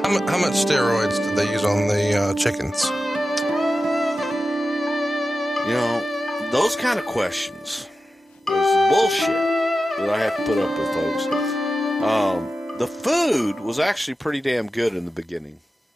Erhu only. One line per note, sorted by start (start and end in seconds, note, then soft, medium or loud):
0.02 0.77 G4 medium
0.76 1.79 D5 medium
2.72 2.83 D5 medium
2.81 3.17 C5 medium
3.15 3.51 D5 medium
3.49 3.82 E5 medium
3.83 4.15 E5 medium
4.19 4.24 D5 medium
4.23 4.32 C5 medium
4.30 7.75 D5 medium
8.50 9.23 G5 loud
9.21 9.94 E5 medium
9.92 10.00 D5 medium
9.98 10.07 E5 medium
10.05 10.14 D5 medium
10.13 10.23 E5 medium
10.21 10.30 D5 medium
10.28 10.37 E5 medium
10.36 10.52 D5 medium
10.52 10.59 D5 medium
10.58 11.30 C5 medium
11.32 12.33 D5 medium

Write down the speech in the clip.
How, mu- how much steroids did they use on the uh, chickens? You know, those kind of questions, or the bullshit that I have to put up with, folks. Um, the food was actually pretty damn good in the beginning.